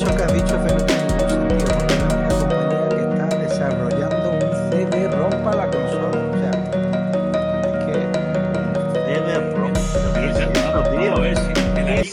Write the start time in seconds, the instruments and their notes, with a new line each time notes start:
Already playing: harp F#3 A#3 D#4 D#5
0.05 808-style bass D#1, harp D#3, analog synth pad D#3 A#3 F#4, kalimba D#5, closed hi-hat
0.12 closed hi-hat
0.19 closed hi-hat
0.28 808-style bass D#2, harp F#3, kalimba C#5, closed hi-hat
0.39 808-style bass D#1, closed hi-hat
0.49 harp A#3, kalimba D#5, closed hi-hat
0.69 808-style bass D#1, brass ensemble F#2 A#2 D#3, harp D#4, kalimba C#5, closed hi-hat
0.79 closed hi-hat
0.89 kalimba D#5, harp D#5, snare, clap, closed hi-hat
0.99 closed hi-hat
1.09 808-style bass D#1, harp D#4, closed hi-hat
1.19 kalimba C#5, closed hi-hat
1.29 brass ensemble F#2 A#2 D#3, harp A#3, closed hi-hat
1.50 808-style bass D#1, harp F#3, kalimba B4
1.60 closed hi-hat
1.66 808-style bass D#1, harp D#3, kalimba D#5, closed hi-hat
1.73 closed hi-hat
1.80 closed hi-hat
1.90 harp F#3, kalimba C#5, snare, clap, closed hi-hat
2.00 808-style bass D#1, closed hi-hat
2.10 harp A#3, kalimba D#5, closed hi-hat
2.30 808-style bass F#1, harp D#4, kalimba C#5, open hi-hat
2.40 closed hi-hat
2.50 kalimba B4, harp D#5
2.70 harp D#4, kalimba A#4
2.90 harp A#3, kalimba A#4
3.11 harp F#3
3.31 analog synth pad D#2 A#2 F#3, harp D#3, kalimba D#5, closed hi-hat
3.51 harp F#3, kalimba C#5
3.71 harp A#3, kalimba D#5
3.91 harp D#4, kalimba C#5
4.11 kalimba D#5, harp D#5
4.32 harp D#4
4.41 kalimba C#5
4.52 harp A#3
4.72 harp F#3, kalimba B4
4.92 harp D#3, kalimba D#5
5.12 harp F#3, kalimba C#5
5.32 harp A#3, kalimba D#5
5.52 harp D#4, kalimba C#5
5.72 kalimba B4, harp D#5
5.92 harp D#4, kalimba A#4
6.13 harp A#3, kalimba A#4
6.33 harp F#3
6.53 analog synth pad D#2, harp D#3, kalimba D#5
6.73 harp F#3, kalimba C#5
6.93 harp A#3, kalimba D#5
7.13 harp D#4, kalimba C#5
7.34 kalimba D#5, harp D#5
7.53 harp D#4
7.63 kalimba C#5
7.73 harp A#3
7.94 harp F#3, kalimba B4
8.14 harp D#3, kalimba D#5
8.34 harp F#3, kalimba C#5
8.55 harp A#3, kalimba D#5
8.74 harp D#4, kalimba C#5
8.95 kalimba B4, harp D#5
9.14 harp D#4, kalimba A#4
9.34 harp A#3, kalimba A#4
9.55 harp F#3
9.75 808-style bass D#1, harp D#3, kalimba D#5, crash
9.95 808-style bass D#1, harp F#3, kalimba C#5
10.05 808-style bass D#1
10.15 harp A#3, kalimba D#5
10.35 808-style bass D#1, harp D#4, kalimba C#5
10.55 kalimba D#5, harp D#5, snare, clap
10.66 808-style bass D#2
10.76 808-style bass D#1, harp D#4
10.85 kalimba C#5
10.96 harp A#3
11.16 808-style bass D#1, harp F#3, kalimba B4
11.36 808-style bass D#1, harp D#3, kalimba D#5
11.56 harp F#3, kalimba C#5, snare, clap
11.67 808-style bass D#1
11.76 harp A#3, kalimba D#5
11.97 808-style bass D#1, harp D#4, kalimba C#5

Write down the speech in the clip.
eso que has dicho, Fe, no tiene ningún sentido, porque es la única compañía que está desarrollando un CD-ROM para la consola. O sea, Es que. mm, Un CD-ROM, pero, Pero ¿qué ya es estamos, esto, tío? vamos, si el ¿Qué Amiga es